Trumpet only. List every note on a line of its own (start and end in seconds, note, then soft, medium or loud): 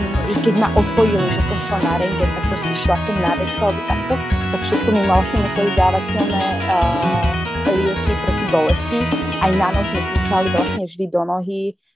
0.77 1.16 E4 medium
1.18 1.37 F#4 medium
1.39 1.82 F#4 medium
1.80 2.02 B4 medium
2.00 2.22 A#4 medium
2.20 2.64 G#4 medium
2.63 2.84 F#4 medium
2.85 3.70 D#4 medium
3.68 4.14 E4 medium
4.12 4.31 F#4 medium
4.32 4.75 F#4 medium
4.73 4.93 B4 medium
4.94 5.16 A#4 medium
5.14 5.58 G#4 medium
5.56 5.77 F#4 medium
5.78 6.11 G#4 medium
6.40 6.49 G#4 medium
6.62 7.00 E4 medium
7.04 7.22 F#4 medium
7.24 7.43 F#4 medium
7.46 7.67 A#4 medium
7.65 7.88 B4 medium
7.86 8.07 A#4 medium
8.06 8.49 G#4 medium
8.48 8.69 F#4 medium
8.70 9.55 D#4 medium
9.53 9.97 E4 medium
9.96 10.15 F#4 medium
10.16 10.61 F#4 medium
10.59 10.78 A#4 medium